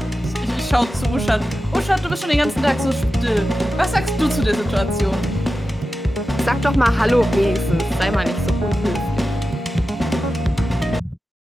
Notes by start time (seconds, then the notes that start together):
Already playing: A#1 F3 A#3 C#4 A#4 C#5
0.01 D#4, ride
0.12 ride
0.24 low conga
0.35 G#4, ride
0.48 snare
0.58 D#4, ride
0.70 A#3, kick
0.82 snare, ride
0.94 F1
1.04 A#3, kick, ride
1.17 G#3
1.28 A#1, kick, ride
1.40 snare
1.51 ride, high conga
1.64 G#1
1.75 A#3, snare, ride
1.97 ride
2.10 low conga
2.21 ride
2.33 kick
2.44 G#3, ride
2.56 D#2, snare
2.67 snare, ride
2.79 C#4
2.91 ride
3.03 kick
3.14 A#1 A#3, kick, ride
3.26 snare
3.37 D#4, ride, high conga
3.49 A#3, snare
3.60 G#3, snare, ride
3.71 D#4, ride
3.84 ride
3.96 low conga
4.07 G#4, ride
4.19 snare
4.30 D#4, ride
4.42 A#3, kick
4.53 snare, ride
4.65 F1
4.76 A#3, kick, ride
4.89 G#3
4.99 A#1, kick, ride
5.11 snare
5.23 ride, high conga
5.35 G#1
5.46 A#3, snare, ride
5.69 ride
5.82 low conga
5.93 ride
6.05 kick
6.16 G#3, ride
6.28 C#2, snare
6.39 snare, ride
6.51 C#4
6.63 ride
6.74 kick
6.86 A#1 A#3 F5, kick, ride
6.98 snare
7.09 D#4 D#5, ride, high conga
7.21 A#3 D#5, snare
7.33 G#3, snare, ride
7.44 D#4, ride
7.55 ride
7.68 low conga
7.79 G#4, ride
7.90 snare
8.02 D#4, ride
8.14 A#3 D#5, kick
8.25 D#5, snare, ride
8.38 F1
8.48 A#3, kick, ride
8.61 G#3
8.71 A#1, kick, ride
8.84 snare
8.95 G#5, ride, high conga
9.07 G#1
9.18 A#3, snare, ride
9.42 ride
9.53 low conga
9.66 ride
9.78 kick
9.88 G#3, ride
10.00 D#2, snare
10.12 snare, ride
10.23 C#4
10.35 ride
10.46 kick
10.58 A#1 A#3, kick, ride
10.70 snare
10.81 D#4 D#5, ride, high conga
10.93 A#3 D#5, snare